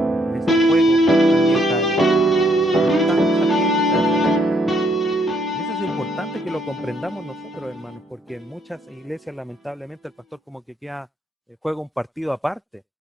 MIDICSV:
0, 0, Header, 1, 3, 480
1, 0, Start_track
1, 0, Key_signature, 1, "minor"
1, 0, Tempo, 600000
1, 859, Time_signature, 4, 2, 24, 8
1, 9618, End_track
2, 0, Start_track
2, 0, Title_t, "Lead electric guitar"
2, 0, Program_c, 0, 29
2, 388, Note_on_c, 0, 64, 92
2, 857, Note_off_c, 0, 64, 0
2, 867, Note_on_c, 0, 64, 106
2, 1243, Note_off_c, 0, 64, 0
2, 1246, Note_on_c, 0, 67, 101
2, 1592, Note_off_c, 0, 67, 0
2, 1595, Note_on_c, 0, 66, 118
2, 2310, Note_off_c, 0, 66, 0
2, 2313, Note_on_c, 0, 64, 98
2, 2793, Note_on_c, 0, 62, 89
2, 2800, Note_off_c, 0, 64, 0
2, 3474, Note_off_c, 0, 62, 0
2, 3746, Note_on_c, 0, 66, 116
2, 4216, Note_on_c, 0, 62, 103
2, 4236, Note_off_c, 0, 66, 0
2, 4686, Note_off_c, 0, 62, 0
2, 4696, Note_on_c, 0, 62, 102
2, 5072, Note_on_c, 0, 64, 92
2, 5080, Note_off_c, 0, 62, 0
2, 5112, Note_off_c, 0, 64, 0
2, 5176, Note_on_c, 0, 62, 90
2, 5655, Note_off_c, 0, 62, 0
2, 5665, Note_on_c, 0, 62, 82
2, 6350, Note_off_c, 0, 62, 0
2, 6626, Note_on_c, 0, 64, 102
2, 7105, Note_off_c, 0, 64, 0
2, 7108, Note_on_c, 0, 66, 100
2, 7587, Note_off_c, 0, 66, 0
2, 7590, Note_on_c, 0, 64, 89
2, 8272, Note_off_c, 0, 64, 0
2, 9618, End_track
3, 0, Start_track
3, 0, Title_t, "Grand piano"
3, 0, Program_c, 1, 0
3, 0, Control_c, 1, 64, 127
3, 0, Note_on_c, 1, 52, 77
3, 0, Note_on_c, 1, 57, 73
3, 0, Note_on_c, 1, 59, 74
3, 0, Note_on_c, 1, 60, 71
3, 0, Note_on_c, 1, 62, 85
3, 0, Note_on_c, 1, 64, 88
3, 262, Note_off_c, 1, 52, 0
3, 262, Note_off_c, 1, 57, 0
3, 264, Note_off_c, 1, 59, 0
3, 265, Note_off_c, 1, 60, 0
3, 267, Note_off_c, 1, 64, 0
3, 859, Note_on_c, 1, 52, 73
3, 861, Note_on_c, 1, 55, 68
3, 861, Note_on_c, 1, 59, 68
3, 864, Note_off_c, 1, 62, 0
3, 864, Note_on_c, 1, 62, 64
3, 867, Note_on_c, 1, 64, 82
3, 870, Control_c, 1, 64, 0
3, 983, Control_c, 1, 64, 127
3, 1397, Note_off_c, 1, 52, 0
3, 1398, Note_off_c, 1, 55, 0
3, 1398, Note_off_c, 1, 59, 0
3, 1400, Note_off_c, 1, 62, 0
3, 1401, Note_off_c, 1, 64, 0
3, 1578, Note_on_c, 1, 52, 76
3, 1579, Note_on_c, 1, 55, 66
3, 1582, Note_on_c, 1, 59, 67
3, 1584, Note_on_c, 1, 62, 72
3, 1588, Note_on_c, 1, 64, 83
3, 2026, Note_off_c, 1, 52, 0
3, 2026, Note_off_c, 1, 55, 0
3, 2028, Note_off_c, 1, 59, 0
3, 2029, Note_off_c, 1, 62, 0
3, 2031, Note_off_c, 1, 64, 0
3, 2190, Note_on_c, 1, 52, 76
3, 2192, Note_on_c, 1, 55, 74
3, 2195, Note_on_c, 1, 59, 71
3, 2197, Note_on_c, 1, 62, 69
3, 2200, Note_on_c, 1, 64, 88
3, 2527, Note_off_c, 1, 52, 0
3, 2533, Note_off_c, 1, 62, 0
3, 2538, Note_off_c, 1, 64, 0
3, 2539, Note_off_c, 1, 55, 0
3, 2539, Note_on_c, 1, 52, 81
3, 2541, Note_off_c, 1, 59, 0
3, 2541, Note_on_c, 1, 54, 76
3, 2541, Note_on_c, 1, 57, 72
3, 2545, Note_on_c, 1, 62, 76
3, 2550, Note_on_c, 1, 64, 93
3, 2551, Control_c, 1, 64, 0
3, 2696, Control_c, 1, 64, 127
3, 3019, Note_off_c, 1, 52, 0
3, 3020, Note_off_c, 1, 54, 0
3, 3020, Note_off_c, 1, 57, 0
3, 3022, Note_off_c, 1, 62, 0
3, 3024, Note_off_c, 1, 64, 0
3, 3151, Note_on_c, 1, 52, 82
3, 3153, Note_on_c, 1, 57, 75
3, 3154, Note_on_c, 1, 54, 77
3, 3158, Note_on_c, 1, 62, 75
3, 3160, Note_on_c, 1, 64, 86
3, 3322, Note_off_c, 1, 52, 0
3, 3323, Note_off_c, 1, 57, 0
3, 3324, Note_off_c, 1, 54, 0
3, 3326, Note_off_c, 1, 62, 0
3, 3327, Note_off_c, 1, 64, 0
3, 3389, Note_on_c, 1, 52, 96
3, 3393, Note_on_c, 1, 54, 85
3, 3395, Note_on_c, 1, 62, 90
3, 3396, Note_on_c, 1, 57, 84
3, 3398, Note_on_c, 1, 64, 107
3, 4099, Note_off_c, 1, 52, 0
3, 4101, Note_off_c, 1, 54, 0
3, 4102, Note_off_c, 1, 62, 0
3, 4103, Note_off_c, 1, 57, 0
3, 4104, Note_off_c, 1, 64, 0
3, 4697, Note_on_c, 1, 50, 75
3, 4700, Note_on_c, 1, 55, 69
3, 4703, Note_on_c, 1, 57, 72
3, 4703, Note_on_c, 1, 59, 71
3, 4707, Note_on_c, 1, 62, 83
3, 4708, Control_c, 1, 64, 0
3, 4870, Control_c, 1, 64, 127
3, 5236, Note_off_c, 1, 50, 0
3, 5237, Note_off_c, 1, 55, 0
3, 5239, Note_off_c, 1, 57, 0
3, 5239, Note_off_c, 1, 59, 0
3, 5241, Note_off_c, 1, 62, 0
3, 5417, Note_on_c, 1, 50, 78
3, 5421, Note_on_c, 1, 55, 69
3, 5424, Note_on_c, 1, 57, 69
3, 5427, Note_on_c, 1, 59, 73
3, 5429, Note_on_c, 1, 62, 89
3, 5865, Note_off_c, 1, 50, 0
3, 5867, Note_off_c, 1, 55, 0
3, 5869, Note_off_c, 1, 57, 0
3, 5871, Note_off_c, 1, 59, 0
3, 5871, Note_off_c, 1, 62, 0
3, 6027, Note_on_c, 1, 50, 78
3, 6029, Note_on_c, 1, 55, 70
3, 6030, Note_on_c, 1, 57, 74
3, 6034, Note_on_c, 1, 59, 71
3, 6036, Note_on_c, 1, 62, 84
3, 6469, Note_off_c, 1, 50, 0
3, 6470, Note_off_c, 1, 55, 0
3, 6471, Note_off_c, 1, 57, 0
3, 6473, Note_off_c, 1, 59, 0
3, 6474, Note_off_c, 1, 62, 0
3, 6615, Note_on_c, 1, 52, 75
3, 6619, Note_on_c, 1, 57, 67
3, 6623, Note_on_c, 1, 59, 73
3, 6624, Note_on_c, 1, 60, 66
3, 6627, Note_on_c, 1, 64, 84
3, 6631, Control_c, 1, 64, 0
3, 6756, Control_c, 1, 64, 127
3, 6886, Note_off_c, 1, 52, 0
3, 6888, Note_off_c, 1, 57, 0
3, 6890, Note_off_c, 1, 59, 0
3, 6891, Note_off_c, 1, 60, 0
3, 6892, Note_off_c, 1, 64, 0
3, 6988, Note_on_c, 1, 57, 72
3, 6989, Note_on_c, 1, 52, 80
3, 6993, Note_on_c, 1, 59, 72
3, 6995, Note_on_c, 1, 60, 70
3, 6999, Note_on_c, 1, 64, 82
3, 7161, Note_off_c, 1, 52, 0
3, 7161, Note_off_c, 1, 57, 0
3, 7163, Note_off_c, 1, 59, 0
3, 7164, Note_off_c, 1, 60, 0
3, 7166, Note_off_c, 1, 64, 0
3, 7228, Note_on_c, 1, 52, 80
3, 7232, Note_on_c, 1, 57, 69
3, 7234, Note_on_c, 1, 59, 70
3, 7234, Note_on_c, 1, 60, 74
3, 7237, Note_on_c, 1, 64, 91
3, 7563, Note_off_c, 1, 52, 0
3, 7568, Note_off_c, 1, 59, 0
3, 7571, Note_off_c, 1, 64, 0
3, 7575, Note_on_c, 1, 52, 82
3, 7578, Note_on_c, 1, 55, 77
3, 7580, Note_off_c, 1, 57, 0
3, 7580, Note_off_c, 1, 60, 0
3, 7580, Note_on_c, 1, 59, 72
3, 7583, Note_on_c, 1, 64, 70
3, 7586, Note_on_c, 1, 67, 86
3, 7588, Control_c, 1, 64, 0
3, 7726, Control_c, 1, 64, 127
3, 8350, Note_off_c, 1, 52, 0
3, 8351, Note_off_c, 1, 55, 0
3, 8352, Note_off_c, 1, 59, 0
3, 8354, Note_off_c, 1, 64, 0
3, 8355, Note_off_c, 1, 67, 0
3, 8550, Control_c, 1, 64, 0
3, 9618, End_track
0, 0, End_of_file